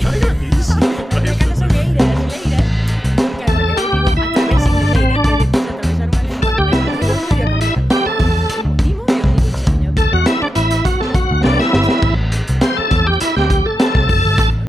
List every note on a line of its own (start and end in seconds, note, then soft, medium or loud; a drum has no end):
0.09 0.23 C2 medium
0.23 0.61 D2 loud
0.23 kick loud
0.23 closed hi-hat medium
0.52 kick loud
0.52 closed hi-hat medium
0.68 0.80 E2 medium
0.81 snare loud
0.81 closed hi-hat medium
0.98 muted picked electric bass stroke soft
1.11 1.36 A1 medium
1.11 closed hi-hat medium
1.27 closed hi-hat medium
1.41 kick loud
1.41 closed hi-hat loud
1.57 1.68 C2 medium
1.70 1.83 A1 medium
1.70 kick medium
1.70 closed hi-hat medium
1.86 1.98 C2 medium
1.99 2.16 C2 medium
1.99 snare loud
1.99 closed hi-hat medium
2.15 2.27 D2 medium
2.15 snare soft
2.30 open hi-hat medium
2.45 2.57 D2 medium
2.58 2.97 A1 loud
2.58 kick loud
2.58 crash medium
2.88 closed hi-hat medium
3.04 3.16 C2 medium
3.04 closed hi-hat medium
3.18 snare loud
3.18 closed hi-hat medium
3.34 muted picked electric bass stroke medium
3.47 3.72 E2 medium
3.47 3.78 A4 loud
3.47 kick medium
3.47 snare soft
3.47 closed hi-hat medium
3.77 4.14 G4 medium
3.77 muted picked electric bass stroke soft
3.77 closed hi-hat medium
3.93 4.18 D2 medium
4.07 kick medium
4.07 closed hi-hat medium
4.17 4.57 E4 medium
4.36 snare loud
4.36 closed hi-hat medium
4.51 4.63 C2 medium
4.51 kick medium
4.51 snare soft
4.57 4.93 D4 medium
4.65 4.79 F#1 medium
4.65 kick medium
4.65 open hi-hat medium
4.81 4.95 G1 medium
4.95 5.33 A1 loud
4.95 5.16 C4 medium
4.95 kick loud
4.95 closed hi-hat medium
5.15 5.42 D4 medium
5.24 kick loud
5.24 closed hi-hat medium
5.40 5.52 C2 medium
5.40 closed hi-hat soft
5.54 snare loud
5.54 closed hi-hat loud
5.70 muted picked electric bass stroke soft
5.83 6.09 E2 medium
5.83 closed hi-hat medium
6.13 kick loud
6.13 closed hi-hat medium
6.30 snare soft
6.42 6.59 A4 loud
6.42 muted picked electric bass stroke soft
6.42 kick loud
6.42 closed hi-hat medium
6.58 6.70 D2 medium
6.58 6.72 G4 loud
6.72 6.85 C2 medium
6.72 6.88 E4 loud
6.72 snare loud
6.72 closed hi-hat medium
6.87 7.02 D4 medium
6.87 snare soft
7.01 7.15 G1 medium
7.01 7.32 E4 medium
7.01 open hi-hat medium
7.31 7.69 A1 loud
7.31 7.47 D4 medium
7.31 kick loud
7.31 closed hi-hat medium
7.47 7.60 D#4 medium
7.61 7.75 E4 medium
7.61 closed hi-hat medium
7.76 7.88 C2 loud
7.90 8.07 G4 medium
7.90 snare loud
7.90 closed hi-hat medium
8.06 8.61 A4 loud
8.06 muted picked electric bass stroke soft
8.19 8.45 E2 medium
8.19 kick medium
8.19 snare soft
8.19 open hi-hat soft
8.49 muted picked electric bass stroke soft
8.49 closed hi-hat medium
8.65 8.90 D2 medium
8.79 kick loud
8.79 closed hi-hat medium
9.08 snare loud
9.08 closed hi-hat medium
9.24 9.38 C2 medium
9.24 kick medium
9.24 snare soft
9.38 9.54 B1 medium
9.38 kick medium
9.38 open hi-hat medium
9.54 9.65 C2 medium
9.67 10.05 D2 loud
9.67 kick loud
9.67 closed hi-hat medium
9.97 10.13 A4 loud
9.97 kick medium
9.97 closed hi-hat medium
10.13 10.24 E2 medium
10.13 10.27 F#4 loud
10.26 10.42 E4 medium
10.26 snare loud
10.26 closed hi-hat loud
10.42 10.48 D4 medium
10.42 muted picked electric bass stroke soft
10.55 10.81 A1 medium
10.55 10.86 E4 medium
10.55 closed hi-hat medium
10.71 closed hi-hat medium
10.85 11.01 F#4 medium
10.85 kick medium
10.85 closed hi-hat loud
11.00 11.15 A4 loud
11.00 snare soft
11.14 11.42 F#4 medium
11.14 muted picked electric bass stroke soft
11.14 kick medium
11.14 closed hi-hat medium
11.31 11.42 D2 medium
11.44 11.58 C2 medium
11.44 11.60 D4 medium
11.44 snare medium
11.59 12.14 E4 medium
11.59 snare soft
11.73 11.87 G1 medium
11.73 snare medium
11.89 snare medium
12.02 12.40 A1 loud
12.02 kick loud
12.02 crash medium
12.32 closed hi-hat medium
12.47 12.60 C2 loud
12.47 closed hi-hat soft
12.61 12.78 C5 medium
12.61 snare loud
12.61 closed hi-hat loud
12.77 13.07 A4 medium
12.77 muted picked electric bass stroke soft
12.91 13.16 E2 medium
12.91 kick medium
12.91 snare soft
12.91 closed hi-hat medium
13.07 13.20 G4 loud
13.20 13.35 E4 medium
13.20 muted picked electric bass stroke soft
13.20 closed hi-hat loud
13.36 13.61 D2 medium
13.36 13.67 G4 loud
13.36 snare soft
13.50 kick medium
13.50 closed hi-hat medium
13.66 14.50 A4 loud
13.80 snare loud
13.80 closed hi-hat medium
13.95 14.07 C2 medium
13.95 kick medium
13.95 snare soft
14.09 14.22 F#1 medium
14.09 kick medium
14.09 open hi-hat medium
14.25 14.38 G1 medium
14.38 14.67 A1 loud
14.38 kick loud
14.38 closed hi-hat medium